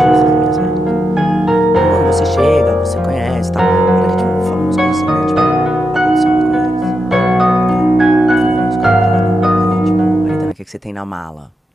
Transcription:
harp
Already playing: D#1 D#2 F#3 A#3 F#4 F#5
0.26 D#3
0.58 F#3
0.86 A#3
1.16 D#3 G#4 G#5
1.47 A#2 A#4 A#5
1.74 F1 F2 A#4 A#5
2.05 G#3
2.36 A#3 D5 D6
2.67 G#3
2.97 F3
3.27 G#3
3.57 F#1 F#2 A#4 A#5
3.87 F#3
4.18 A#3
4.46 D#4
4.77 F#3 C#5 C#6
5.07 D#3 D#5 D#6
5.36 B1 B2 D#5 D#6
5.66 B3
5.95 D#4 F#5 F#6
6.26 F#4
6.53 B3
6.82 F#3
7.11 B1 B2 C#5 C#6
7.39 B3 D#5 D#6
7.69 D#4
7.99 F#4 G#5 G#6
8.28 B3 F#5 F#6
8.57 F#3
8.83 G#1 G#2 F5 F6
9.13 F#3
9.42 B3 D#5 D#6
9.71 D#4
9.99 F#3
10.29 D#3

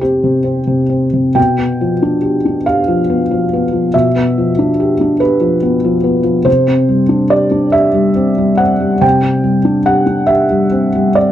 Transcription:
felt piano
Already playing: C3 C4 C5
0.00 C4 G4
0.24 C3
0.44 C4
0.67 C3
0.90 C4
1.13 C3
1.35 B2 G5
1.58 B3
1.81 F3
2.03 D4
2.22 G4
2.45 D4
2.66 G4 F5
2.88 F3
3.10 B3
3.31 F3
3.53 B3
3.72 F3
3.94 B2 E5
4.16 B3
4.38 F3
4.59 D4
4.80 G4
5.01 D4
5.20 G4 B4
5.41 F3
5.62 B3
5.85 F3
6.04 B3
6.23 F3
6.45 C3 C5
6.68 C4
6.89 G3
7.09 D4
7.30 G4 D5
7.51 D4
7.72 G4 E5
7.94 G3
8.16 C4
8.38 G3
8.57 C4 F#5
8.80 G3
9.01 C3 G5
9.23 C4
9.44 G3
9.65 D4
9.86 G4 F#5
10.06 D4
10.27 G4 E5
10.50 G3
10.72 C4
10.95 G3
11.15 C4 D5

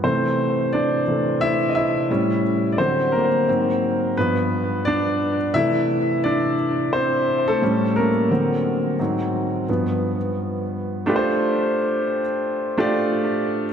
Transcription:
grand piano
0.04 C3 E3 A3 C4 C5
0.73 D4 D5
1.08 C3 E3 A3
1.41 E4 E5
1.69 D#5
1.75 E4 E5
2.10 A2 G3 C#4
2.72 D5
2.78 D3 F#3 C4 C5
3.12 A#3 A#4
3.48 G#2 F#3 C4
4.17 G2 F3 B3 B4
4.85 D4 D5
5.54 C3 E3 A3 E4 E5
6.24 D4 D5
6.93 C4 C5
7.48 A3 A4
7.62 A2 G3 C#4
7.96 A#3 A#4
8.30 D3 F#3 C4
8.99 G#2 F#3 C4
9.69 G2 F3 B3
11.06 A3 D4 F4 G4 B4
11.16 C5
12.78 A3 D4 F4 G4 D5

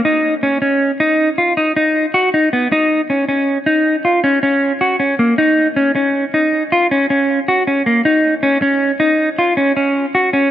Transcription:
clean electric guitar
0.05 D#4
0.43 C#4
0.62 C#4
1.00 D#4
1.38 F4
1.57 D#4
1.76 D#4
2.14 F#4
2.34 D#4
2.53 B3
2.72 D#4
3.10 C#4
3.29 C#4
3.66 D#4
4.05 F4
4.24 C#4
4.43 C#4
4.81 F#4
5.00 C#4
5.19 A#3
5.38 D#4
5.76 C#4
5.95 C#4
6.34 D#4
6.72 F4
6.91 C#4
7.10 C#4
7.48 F#4
7.67 C#4
7.86 A#3
8.05 D#4
8.43 C#4
8.62 C#4
9.00 D#4
9.39 F4
9.57 C#4
9.77 C#4
10.15 F#4
10.33 C#4

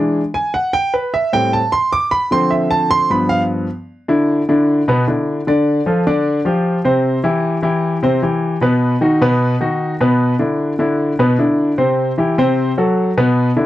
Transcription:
grand piano
Already playing: E3 G#3 D4
0.34 G#5
0.54 F#5
0.73 G5
0.94 B4
1.14 E5
1.33 A2 G3 C4 G5
1.53 A5
1.72 C6
1.93 D6
2.11 B5
2.31 D3 F3 C4 C6
2.50 E5
2.71 A5
2.91 C6
3.10 G2 F3 B3 B5
3.29 F5
4.08 D3 D4 E4
4.49 D3 D4 E4
4.88 B2 B3 B4
5.08 D3 D4 E4
5.47 D3 D4 D5
5.86 F3 F4 A4
6.07 D3 D4 D5
6.45 F3 F4 G4
6.85 C3 C4 C5
7.24 E3 E4 G4
7.62 E3 E4 G4
8.03 C3 C4 C5
8.22 E3 E4 G4
8.61 B2 B3 B4
9.01 D#3 D#4 F#4
9.21 B2 B3 B4
9.61 D#3 D#4 F#4
10.00 B2 B3 B4
10.39 D3 D4 E4
10.79 D3 D4 E4
11.19 B2 B3 B4
11.39 D3 D4 E4
11.78 C3 C4 C5
12.18 E3 E4 G4
12.38 C3 C4 C5
12.78 F#3 F#4 A4
13.18 B2 B3 B4
13.56 D3 D4 E4

